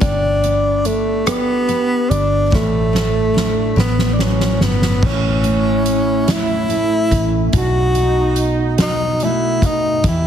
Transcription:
Already playing: steel-string acoustic guitar B3 D4
0.00 fingered electric bass G1, steel-string acoustic guitar G3, tenor saxophone D4, kick, closed hi-hat
0.44 steel-string acoustic guitar B3, closed hi-hat
0.85 tenor saxophone A3, steel-string acoustic guitar D4, closed hi-hat
1.26 tenor saxophone B3, steel-string acoustic guitar G4, cross-stick, closed hi-hat
1.68 steel-string acoustic guitar B3, closed hi-hat
2.10 fingered electric bass G1, tenor saxophone D4, steel-string acoustic guitar D4, closed hi-hat
2.51 fingered electric bass A1, steel-string acoustic guitar A2, tenor saxophone A3, kick, snare
2.93 steel-string acoustic guitar A3, snare
3.34 steel-string acoustic guitar D4, snare
3.76 fingered electric bass A1, steel-string acoustic guitar A2, tenor saxophone B3, snare
3.99 snare
4.14 tenor saxophone D4
4.19 steel-string acoustic guitar F#3, tenor saxophone C#4, snare
4.40 snare
4.61 fingered electric bass G1, tenor saxophone B3, steel-string acoustic guitar C#4, snare
4.82 snare
5.02 fingered electric bass A1, steel-string acoustic guitar A2 E4, tenor saxophone C#4, french horn section E4, kick, crash
5.44 steel-string acoustic guitar A3, closed hi-hat
5.86 steel-string acoustic guitar C#4, closed hi-hat
6.28 steel-string acoustic guitar E4, tenor saxophone E4, snare, closed hi-hat
6.68 steel-string acoustic guitar A3, closed hi-hat
7.10 fingered electric bass A1, steel-string acoustic guitar C#4, kick, closed hi-hat
7.53 fingered electric bass B1, steel-string acoustic guitar B2 F#4, french horn section D#4, kick, closed hi-hat
7.58 tenor saxophone F#4
7.95 steel-string acoustic guitar A3, closed hi-hat
8.36 closed hi-hat
8.78 tenor saxophone D#4, steel-string acoustic guitar F#4, snare, closed hi-hat
9.20 steel-string acoustic guitar A3, tenor saxophone E4, closed hi-hat
9.62 fingered electric bass D#2, steel-string acoustic guitar D#4, tenor saxophone D#4, kick, closed hi-hat
10.04 fingered electric bass E2, steel-string acoustic guitar E3 G4, french horn section G4, kick, closed hi-hat
10.08 tenor saxophone E4

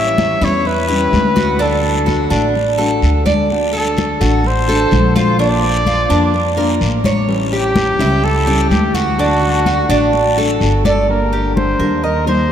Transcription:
Already playing: upright bass A1, nylon-string guitar E3 G3 C#4 E4, cuban tres G4, trumpet E5
0.18 high conga, short guiro
0.41 upright bass E2, nylon-string guitar G3 C#4 E4, cuban tres E4, trumpet C#5, high conga, short guiro
0.65 trumpet B4, muted nylon-string guitar stroke, high conga, long guiro
0.88 nylon-string guitar G3 C#4 E4, cuban tres G4, high conga
1.12 upright bass D2, nylon-string guitar E3 G3 C#4 E4, high conga, short guiro
1.36 cuban tres F#4, high conga, short guiro
1.59 nylon-string guitar D3 A3 D4 F#4, cuban tres D4, trumpet A4, high conga, long guiro
1.84 high conga
2.06 cuban tres F#4, high conga, short guiro
2.30 upright bass A1, nylon-string guitar A3 D4 F#4, cuban tres D4, short guiro
2.55 muted nylon-string guitar stroke, high conga, long guiro
2.78 nylon-string guitar A3 D4 F#4, cuban tres A4, high conga
3.02 upright bass D2, nylon-string guitar D3 A3 D4 F#4, high conga, short guiro
3.26 cuban tres D5, high conga, short guiro
3.50 nylon-string guitar D3 A3 D4 F#4, high conga, long guiro
3.73 cuban tres A4, trumpet A4, high conga
3.97 high conga, short guiro
4.21 upright bass A1, nylon-string guitar A3 D4 F#4, cuban tres F#4, high conga, short guiro
4.44 trumpet C5, muted nylon-string guitar stroke, high conga, long guiro
4.68 nylon-string guitar A3 D4 F#4, cuban tres A4, high conga
4.91 upright bass A#1, nylon-string guitar D3 A3 D4 F#4, high conga, short guiro
5.15 cuban tres F4, trumpet C5, high conga, short guiro
5.38 nylon-string guitar F3 A#3 D4 F4, cuban tres D4, trumpet D5, high conga, long guiro
5.63 high conga
5.86 cuban tres F4, high conga, short guiro
6.09 upright bass F2, nylon-string guitar A#3 D4 F4, cuban tres D4, short guiro
6.33 muted nylon-string guitar stroke, high conga, long guiro
6.57 nylon-string guitar A#3 D4 F4, cuban tres A#4, high conga
6.80 upright bass A1, nylon-string guitar F3 A#3 D4 F4, high conga, short guiro
7.04 cuban tres C#5, high conga, short guiro
7.28 nylon-string guitar E3 G3 C#4 E4, high conga, long guiro
7.52 trumpet G4, cuban tres G4, high conga
7.76 high conga, short guiro
7.99 upright bass C#2, nylon-string guitar G3 C#4 E4, cuban tres E4, high conga, short guiro
8.23 trumpet A4, muted nylon-string guitar stroke, high conga, long guiro
8.47 nylon-string guitar G3 C#4 E4, cuban tres G4, high conga
8.70 upright bass D2, nylon-string guitar E3 G3 C#4 E4, trumpet G4, high conga, short guiro
8.94 trumpet F#4, cuban tres F#4, high conga, short guiro
9.18 nylon-string guitar D3 A3 D4 F#4, cuban tres D4, high conga, long guiro
9.42 high conga
9.66 cuban tres F#4, high conga, short guiro
9.89 upright bass A1, nylon-string guitar A3 D4 F#4, cuban tres D4, short guiro
10.13 muted nylon-string guitar stroke, high conga, long guiro
10.37 nylon-string guitar A3 D4 F#4, cuban tres A4, high conga
10.60 upright bass G1, nylon-string guitar D3 A3 D4 F#4, high conga, short guiro
10.85 trumpet A4, cuban tres D5, high conga, short guiro
11.08 nylon-string guitar D3 G3 A#3 D4 G4, trumpet A#4, high conga
11.33 cuban tres G4, high conga
11.56 trumpet C5, high conga
11.79 upright bass D#2, nylon-string guitar G3 A#3 D4 G4, cuban tres A#4, high conga
12.03 trumpet A#4, cuban tres D#5, muted nylon-string guitar stroke, high conga
12.26 nylon-string guitar G3 A#3 D#4 G4, cuban tres A#4, trumpet C5, high conga

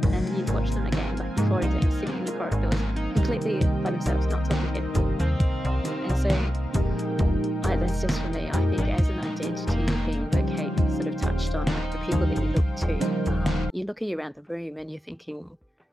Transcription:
0.02 fm bass G#1, fm electric piano C3 F3 G#3 A#3 D#4, analog synth pad C4 A#4 F5 G#5, kick, closed hi-hat, crash, cabasa
0.27 closed hi-hat
0.47 fm bass G#1, clean electric guitar F4 G#4 A#4 C5, closed hi-hat, cabasa
0.72 closed hi-hat, cabasa
0.92 snare, closed hi-hat, cabasa
1.17 closed hi-hat
1.36 fm bass G#2, fm electric piano C3 F3 G#3 A#3 D#4, clean electric guitar F4 G#4 A#4 D#5, closed hi-hat, cabasa
1.61 fm bass C2, lead electric guitar D#4, closed hi-hat, cabasa
1.82 kick, closed hi-hat, cabasa
2.07 snare, closed hi-hat
2.26 clean electric guitar F4 G#4 A#4 D#5, closed hi-hat, cabasa
2.52 fm bass G#1, closed hi-hat, cabasa
2.72 snare, closed hi-hat, cabasa
2.96 lead electric guitar D#4, closed hi-hat
3.15 fm electric piano C3 D#3 G3 A#3 D#4, analog synth pad C4 D#5 G5, clean electric guitar D#4 G4 A#4 C5, lead electric guitar D#4, kick, closed hi-hat, cabasa
3.42 closed hi-hat, cabasa
3.59 fm electric piano C3 D#3 G3 A#3 D#4, kick, closed hi-hat, cabasa
3.86 closed hi-hat
4.05 fm bass C2, clean electric guitar D#4 G4 A#4 C5, closed hi-hat, cabasa
4.31 closed hi-hat, cabasa
4.51 snare, closed hi-hat, cabasa
4.75 closed hi-hat
4.93 fm bass G1, fm electric piano C3 D#3 G3 A#3 D#4, clean electric guitar D#4 G4 A#4 C5, analog synth pad F5, kick, closed hi-hat, cabasa
5.20 fm bass D#2, lead electric guitar C4, closed hi-hat, cabasa
5.40 kick, closed hi-hat, cabasa
5.65 fm bass C2, closed hi-hat
5.84 clean electric guitar D#4 G4 A#4 C5, snare, closed hi-hat, cabasa
6.09 fm bass C2, closed hi-hat, cabasa
6.30 snare, closed hi-hat, cabasa
6.55 closed hi-hat
6.73 fm bass F1, fm electric piano A#2 F3 G#3 D#4, clean electric guitar D#4 G4 G#4 A#4, analog synth pad D#4 G5, kick, closed hi-hat, cabasa
6.99 closed hi-hat, cabasa
7.17 fm bass F1, fm electric piano A#2 F3 G#3 D#4, kick, closed hi-hat, cabasa
7.44 closed hi-hat
7.63 fm bass F1, clean electric guitar D#4 G4 G#4 A#4, closed hi-hat, cabasa
7.88 closed hi-hat, cabasa
8.09 snare, closed hi-hat, cabasa
8.33 closed hi-hat
8.52 fm bass F2, fm electric piano A#2 F3 G#3 D#4, clean electric guitar D#4 G4 G#4 A#4, closed hi-hat, cabasa
8.78 fm bass G#1, lead electric guitar D#4, closed hi-hat, cabasa
8.98 kick, closed hi-hat, cabasa
9.23 snare, closed hi-hat
9.42 clean electric guitar D#4 G4 G#4 C5, closed hi-hat, cabasa
9.67 fm bass F1, lead electric guitar A#3, closed hi-hat, cabasa
9.88 snare, closed hi-hat, cabasa
10.13 closed hi-hat
10.32 fm electric piano C#3 F3 G3 D#4 C5, clean electric guitar C#4 F4 G4 C5, analog synth pad C5 F5 G5, kick, closed hi-hat, cabasa
10.57 closed hi-hat, cabasa
10.76 fm electric piano C#3 F3 G3 D#4 C5, kick, closed hi-hat, cabasa
11.02 closed hi-hat
11.21 fm bass D#1, clean electric guitar C#4 F4 G4 C5, closed hi-hat, cabasa
11.47 closed hi-hat, cabasa
11.67 lead electric guitar D#4, snare, closed hi-hat, cabasa
11.92 closed hi-hat
12.11 fm bass D#2, fm electric piano C#3 F3 G3 D#4 C5, clean electric guitar C#4 F4 G4 C5, kick, closed hi-hat, cabasa
12.36 fm bass G1, closed hi-hat, cabasa
12.57 kick, closed hi-hat, cabasa
12.81 fm bass D#1, closed hi-hat
13.00 fm electric piano C#3 F3 G3 D#4 C5, clean electric guitar C#4 F4 G4 A#4, snare, closed hi-hat, cabasa
13.26 fm bass D#1, closed hi-hat, cabasa
13.46 clean electric guitar F5, snare, closed hi-hat, cabasa

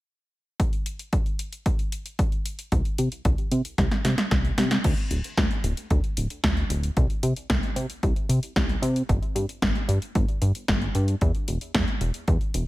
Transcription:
0.60 kick, closed hi-hat
0.73 closed hi-hat
0.86 closed hi-hat
0.99 closed hi-hat
1.13 kick, closed hi-hat
1.26 closed hi-hat
1.39 closed hi-hat
1.53 closed hi-hat
1.66 kick, closed hi-hat
1.79 closed hi-hat
1.92 closed hi-hat
2.06 closed hi-hat
2.19 kick, closed hi-hat
2.32 closed hi-hat
2.46 closed hi-hat
2.59 closed hi-hat
2.72 analog synth bass C2, kick, closed hi-hat
2.85 closed hi-hat
2.98 analog synth bass C3, closed hi-hat
3.12 closed hi-hat
3.25 analog synth bass C2, kick, closed hi-hat
3.38 closed hi-hat
3.51 analog synth bass C3, closed hi-hat
3.65 closed hi-hat
3.78 analog synth bass C2, kick, snare, closed hi-hat
3.91 snare, closed hi-hat
4.05 analog synth bass C3, snare, closed hi-hat
4.18 snare, closed hi-hat
4.31 analog synth bass C2, kick, snare, closed hi-hat
4.45 closed hi-hat
4.58 analog synth bass C3, snare, closed hi-hat
4.71 snare, closed hi-hat
4.84 analog synth bass D2, kick, closed hi-hat, crash
4.98 closed hi-hat
5.11 analog synth bass D1, closed hi-hat
5.24 closed hi-hat
5.37 analog synth bass D2, kick, snare, closed hi-hat
5.51 closed hi-hat
5.64 analog synth bass D1, closed hi-hat
5.77 closed hi-hat
5.90 analog synth bass D2, kick, closed hi-hat
6.04 closed hi-hat
6.17 analog synth bass D1, closed hi-hat
6.30 closed hi-hat
6.44 analog synth bass D2, kick, snare, closed hi-hat
6.57 closed hi-hat
6.70 analog synth bass D1, closed hi-hat
6.83 closed hi-hat
6.97 analog synth bass C2, kick, closed hi-hat
7.10 closed hi-hat
7.23 analog synth bass C3, closed hi-hat
7.36 closed hi-hat
7.50 analog synth bass C2, kick, snare, closed hi-hat
7.63 closed hi-hat
7.76 analog synth bass C3, closed hi-hat
7.90 closed hi-hat
8.03 analog synth bass C2, kick, closed hi-hat
8.16 closed hi-hat
8.29 analog synth bass C3, closed hi-hat
8.43 closed hi-hat
8.56 analog synth bass C2, kick, snare, closed hi-hat
8.69 closed hi-hat
8.82 analog synth bass C3, closed hi-hat
8.96 closed hi-hat
9.09 analog synth bass G1, kick, closed hi-hat
9.23 closed hi-hat
9.35 analog synth bass G2, closed hi-hat
9.49 closed hi-hat
9.62 analog synth bass G1, kick, snare, closed hi-hat
9.76 closed hi-hat
9.89 analog synth bass G2, closed hi-hat
10.02 closed hi-hat
10.15 analog synth bass G1, kick, closed hi-hat
10.29 closed hi-hat
10.42 analog synth bass G2, closed hi-hat
10.55 closed hi-hat
10.68 analog synth bass G1, kick, snare, closed hi-hat
10.82 closed hi-hat
10.95 analog synth bass G2, closed hi-hat
11.08 closed hi-hat
11.21 analog synth bass E2, kick, closed hi-hat
11.35 closed hi-hat
11.48 analog synth bass E1, closed hi-hat
11.61 closed hi-hat
11.75 analog synth bass E2, kick, snare, closed hi-hat
11.88 closed hi-hat
12.01 analog synth bass E1, closed hi-hat
12.14 closed hi-hat
12.28 analog synth bass E2, kick, closed hi-hat
12.41 closed hi-hat
12.54 analog synth bass E1, closed hi-hat

